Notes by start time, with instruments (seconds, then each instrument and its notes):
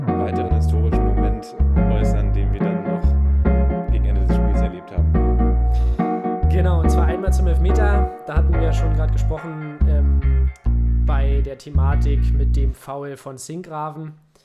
0.07 fingered electric bass F2, clean electric guitar F#3 A#3 D#4 F#4
0.32 clean electric guitar F#3 A#3 D#4 F#4
0.51 fingered electric bass D#2
0.92 fingered electric bass G#1, clean electric guitar F#3 A#3 D#4 F#4
1.17 clean electric guitar F#3 A#3 D#4 F#4
1.60 fingered electric bass C#2
1.76 fingered electric bass G#1, clean electric guitar F3 G#3 C#4 F4
2.01 clean electric guitar F3 G#3 C#4 F4
2.60 clean electric guitar F3 G#3 C#4 F4
2.85 clean electric guitar F3 G#3 C#4 F4
3.04 fingered electric bass C#2
3.45 fingered electric bass C2, clean electric guitar F3 G#3 C#4 F4
3.70 clean electric guitar F3 G#3 C#4 F4
3.88 fingered electric bass A#1
4.29 clean electric guitar F3 G#3 C#4 F4
4.54 clean electric guitar F3 G#3 C#4 F4
4.97 fingered electric bass D#2
5.14 fingered electric bass A#1, clean electric guitar F#3 A#3 D#4 F#4
5.39 clean electric guitar F#3 A#3 D#4 F#4
5.99 clean electric guitar F#3 A#3 D#4 F#4
6.24 clean electric guitar F#3 A#3 D#4 F#4
6.43 fingered electric bass D#2
6.84 fingered electric bass C#2, clean electric guitar F#3 A#3 D#4 F#4
7.08 clean electric guitar F#3 A#3 D#4 F#4
7.27 fingered electric bass C2
7.69 clean electric guitar F#3 A#3 D#4 F#4
7.93 clean electric guitar F#3 A#3 D#4 F#4
8.36 fingered electric bass C#2
8.53 fingered electric bass G#1, clean electric guitar F3 G#3 C#4 F4
8.77 clean electric guitar F3 G#3 C#4 F4
9.37 clean electric guitar F3 G#3 C#4 F4
9.61 clean electric guitar F3 G#3 C#4 F4
9.81 fingered electric bass C#2
10.22 fingered electric bass C2, clean electric guitar F3 G#3 C#4 F4
10.47 clean electric guitar F3 G#3 C#4 F4
10.66 fingered electric bass A#1
11.07 clean electric guitar F3 G#3 C#4 F4
11.32 clean electric guitar F3 G#3 C#4 F4
11.75 fingered electric bass D#2
11.92 fingered electric bass A#1, clean electric guitar F#3 A#3 D#4 F#4
12.17 clean electric guitar F#3 A#3 D#4 F#4